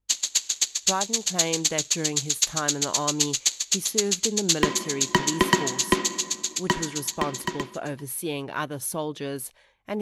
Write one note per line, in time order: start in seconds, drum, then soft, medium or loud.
0.10 shaker medium
0.23 shaker medium
0.35 shaker loud
0.50 shaker soft
0.62 shaker medium
0.75 shaker soft
0.87 shaker medium
1.01 shaker soft
1.13 shaker medium
1.27 shaker soft
1.39 shaker medium
1.53 shaker soft
1.65 shaker medium
1.78 shaker soft
1.91 shaker medium
2.05 shaker medium
2.17 shaker medium
2.30 shaker medium
2.42 shaker loud
2.56 shaker medium
2.69 shaker medium
2.82 shaker soft
2.94 shaker medium
3.08 shaker soft
3.20 shaker medium
3.33 shaker soft
3.46 shaker medium
3.60 shaker soft
3.72 shaker medium
3.85 shaker soft
3.98 shaker medium
4.12 shaker medium
4.24 shaker medium
4.37 shaker medium
4.49 shaker loud
4.63 cross-stick medium
4.63 shaker medium
4.76 shaker medium
4.89 shaker soft
5.01 shaker medium
5.15 cross-stick medium
5.15 shaker soft
5.27 shaker medium
5.41 cross-stick medium
5.41 shaker soft
5.53 cross-stick medium
5.53 shaker medium
5.67 shaker soft
5.79 shaker medium
5.92 cross-stick medium
5.92 shaker soft
6.05 shaker medium
6.19 shaker medium
6.31 shaker medium
6.44 shaker medium
6.56 shaker loud
6.70 cross-stick medium
6.70 shaker medium
6.82 shaker medium
6.96 shaker soft
7.08 shaker medium
7.21 cross-stick medium
7.21 shaker soft
7.34 shaker medium
7.47 cross-stick loud
7.47 shaker soft
7.60 cross-stick medium
7.60 shaker medium
7.74 shaker soft
7.86 shaker medium
7.99 cross-stick medium
7.99 shaker soft
8.12 shaker medium
8.25 shaker medium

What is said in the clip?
Bryden claimed that during his time in the army, he served in the military police force, which was responsible for overseeing other soldiers and